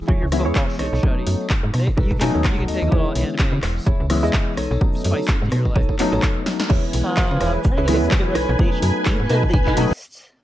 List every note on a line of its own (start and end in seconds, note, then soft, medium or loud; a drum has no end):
0.00 0.29 E3 medium
0.00 0.30 G#3 medium
0.00 0.30 B3 medium
0.00 0.30 C#4 medium
0.00 0.30 E4 medium
0.08 0.17 E1 medium
0.08 0.27 E4 medium
0.08 0.27 G#4 medium
0.08 0.27 C#5 medium
0.08 kick loud
0.22 0.47 C#2 medium
0.22 tambourine soft
0.32 0.78 E3 medium
0.32 0.78 G#3 medium
0.32 0.78 B3 medium
0.32 0.78 C#4 medium
0.32 0.78 E4 loud
0.32 cross-stick medium
0.32 open hi-hat loud
0.45 0.52 E2 medium
0.45 0.74 E4 medium
0.45 0.74 G#4 medium
0.45 0.74 C#5 medium
0.45 tambourine medium
0.55 kick loud
0.55 clap loud
0.68 tambourine soft
0.79 0.90 B1 soft
0.79 1.46 D#4 medium
0.79 1.46 A4 medium
0.79 1.46 C#5 loud
0.79 cross-stick medium
0.79 open hi-hat medium
0.93 1.00 B1 loud
0.93 tambourine medium
1.02 2.18 F#3 medium
1.02 2.19 A3 medium
1.02 2.19 B3 medium
1.02 2.19 C#4 medium
1.02 2.19 D#4 medium
1.02 kick loud
1.15 tambourine soft
1.27 1.36 F#2 medium
1.27 open hi-hat loud
1.41 tambourine medium
1.50 kick loud
1.50 clap loud
1.63 1.70 G#2 medium
1.63 muted clean electric guitar stroke medium
1.63 tambourine soft
1.73 1.91 B2 medium
1.73 muted clean electric guitar stroke soft
1.73 cross-stick medium
1.73 open hi-hat medium
1.87 kick medium
1.87 tambourine medium
1.97 2.06 B1 medium
1.97 2.16 D#4 medium
1.97 2.16 A4 medium
1.97 2.16 B4 medium
1.97 kick loud
1.97 tambourine medium
2.11 2.19 B2 soft
2.11 kick medium
2.11 tambourine soft
2.21 2.30 B2 medium
2.21 2.90 F#3 medium
2.21 2.90 A3 medium
2.21 2.90 B3 medium
2.21 2.90 C#4 medium
2.21 2.90 D#4 loud
2.21 2.43 G#5 medium
2.21 clap medium
2.21 open hi-hat loud
2.34 2.49 D#2 medium
2.34 2.63 D#4 medium
2.34 2.63 A4 medium
2.34 2.63 C#5 medium
2.34 tambourine medium
2.44 2.67 F#5 medium
2.44 kick loud
2.44 cross-stick medium
2.44 clap loud
2.58 2.65 B1 medium
2.58 tambourine soft
2.68 2.79 D#2 soft
2.68 2.90 D#5 medium
2.68 open hi-hat medium
2.82 2.89 D#2 medium
2.82 tambourine medium
2.91 3.01 E2 loud
2.91 4.07 E3 medium
2.91 4.08 G#3 medium
2.91 4.08 B3 medium
2.91 4.08 C#4 medium
2.91 3.22 E4 loud
2.91 4.08 E4 medium
2.91 3.22 G#4 loud
2.91 3.23 C#5 loud
2.91 kick loud
2.91 tambourine medium
3.05 tambourine soft
3.15 3.24 B1 medium
3.15 open hi-hat loud
3.29 tambourine medium
3.39 kick loud
3.39 clap loud
3.52 3.59 C#3 medium
3.52 muted clean electric guitar stroke medium
3.52 tambourine soft
3.62 3.79 E1 medium
3.62 muted clean electric guitar stroke soft
3.62 cross-stick medium
3.62 clap medium
3.62 open hi-hat medium
3.76 tambourine medium
3.86 3.95 E1 medium
3.86 4.05 E4 medium
3.86 4.05 G#4 medium
3.86 4.05 C#5 medium
3.86 kick loud
3.86 tambourine medium
4.00 4.25 C#2 loud
4.00 tambourine soft
4.10 4.56 E3 medium
4.10 4.56 G#3 medium
4.10 4.56 B3 medium
4.10 4.56 C#4 medium
4.10 4.57 E4 loud
4.10 cross-stick medium
4.10 open hi-hat loud
4.23 4.30 E2 loud
4.23 4.52 E4 medium
4.23 4.52 G#4 medium
4.23 4.53 D#5 medium
4.23 tambourine medium
4.33 kick loud
4.33 clap loud
4.47 tambourine soft
4.57 4.68 B1 soft
4.57 5.24 D#4 medium
4.57 5.24 A4 medium
4.57 5.24 C#5 loud
4.57 cross-stick medium
4.57 open hi-hat medium
4.71 4.78 B1 loud
4.71 tambourine medium
4.81 5.97 F#3 medium
4.81 5.97 A3 medium
4.81 5.97 B3 medium
4.81 5.97 C#4 medium
4.81 5.97 D#4 medium
4.81 kick loud
4.81 tambourine medium
4.95 tambourine soft
5.04 5.14 F#2 medium
5.04 open hi-hat loud
5.17 tambourine medium
5.28 kick loud
5.28 clap loud
5.41 5.49 G#2 medium
5.41 muted clean electric guitar stroke medium
5.41 tambourine soft
5.52 5.69 B2 medium
5.52 muted clean electric guitar stroke soft
5.52 cross-stick medium
5.52 open hi-hat medium
5.65 kick medium
5.65 tambourine medium
5.75 5.84 B1 medium
5.75 5.94 D#4 medium
5.75 5.94 A4 medium
5.75 5.95 C#5 loud
5.75 kick loud
5.75 tambourine medium
5.89 kick medium
5.89 tambourine soft
5.99 6.67 F#3 loud
5.99 6.68 A3 medium
5.99 6.68 B3 medium
5.99 6.68 C#4 medium
5.99 6.68 D#4 loud
5.99 clap medium
5.99 open hi-hat loud
6.12 6.19 A1 loud
6.12 6.41 D#4 medium
6.12 6.41 A4 medium
6.12 6.42 C#5 loud
6.12 tambourine medium
6.22 kick loud
6.22 cross-stick medium
6.22 clap loud
6.37 tambourine soft
6.46 snare medium
6.46 open hi-hat medium
6.59 snare loud
6.59 tambourine medium
6.69 6.79 E2 loud
6.69 7.86 E3 medium
6.69 7.86 G#3 medium
6.69 7.86 B3 medium
6.69 7.86 C#4 medium
6.69 6.83 E4 loud
6.69 7.86 E4 medium
6.69 6.84 G#4 loud
6.69 9.93 B4 medium
6.69 6.84 B4 medium
6.69 6.84 C#5 loud
6.69 9.93 G#5 medium
6.69 kick loud
6.69 crash loud
6.93 7.03 B1 medium
6.93 muted clean electric guitar stroke soft
6.93 open hi-hat loud
7.17 7.31 E4 medium
7.17 7.31 G#4 medium
7.17 7.31 B4 medium
7.17 7.31 E5 loud
7.17 kick loud
7.17 clap loud
7.31 7.38 C#3 medium
7.41 7.58 E1 medium
7.41 7.59 E4 medium
7.41 7.60 G#4 medium
7.41 7.60 B4 medium
7.41 7.60 C#5 medium
7.41 cross-stick medium
7.41 open hi-hat medium
7.65 7.73 E1 loud
7.65 kick loud
7.78 8.03 C#2 loud
7.78 7.95 E4 loud
7.78 7.95 G#4 loud
7.78 7.95 B4 medium
7.78 7.95 C#5 loud
7.88 8.34 E3 medium
7.88 8.34 G#3 medium
7.88 8.34 B3 medium
7.88 8.34 C#4 medium
7.88 8.34 E4 loud
7.88 cross-stick medium
7.88 open hi-hat loud
8.02 8.08 E2 loud
8.11 muted clean electric guitar stroke medium
8.11 kick loud
8.11 clap loud
8.25 muted clean electric guitar stroke soft
8.35 8.46 B1 soft
8.35 8.74 D#4 medium
8.35 8.74 A4 medium
8.35 8.75 B4 medium
8.35 8.75 C#5 medium
8.35 cross-stick medium
8.35 open hi-hat medium
8.49 8.56 B1 loud
8.58 9.74 F#3 medium
8.58 9.75 A3 medium
8.58 9.75 B3 medium
8.58 9.75 C#4 medium
8.58 9.75 D#4 medium
8.58 kick loud
8.82 8.91 F#2 medium
8.82 muted clean electric guitar stroke soft
8.82 open hi-hat loud
9.05 9.19 D#4 medium
9.05 9.20 A4 medium
9.05 9.20 B4 medium
9.05 9.20 C#5 loud
9.05 kick loud
9.05 clap loud
9.19 9.26 G#2 medium
9.29 9.47 B2 medium
9.29 9.48 D#4 medium
9.29 9.48 A4 medium
9.29 9.49 B4 medium
9.29 9.49 D#5 loud
9.29 9.52 A5 medium
9.29 open hi-hat loud
9.43 kick medium
9.53 9.62 B1 medium
9.53 9.76 G#5 medium
9.53 kick loud
9.66 9.75 B2 soft
9.66 9.84 D#4 loud
9.66 9.84 A4 medium
9.66 9.84 B4 loud
9.66 9.84 D#5 loud
9.66 kick medium
9.66 clap soft
9.76 9.86 B2 medium
9.76 9.93 F#3 medium
9.76 9.93 A3 medium
9.76 9.93 B3 medium
9.76 9.93 C#4 medium
9.76 9.93 D#4 loud
9.76 9.93 F#5 medium
9.76 open hi-hat loud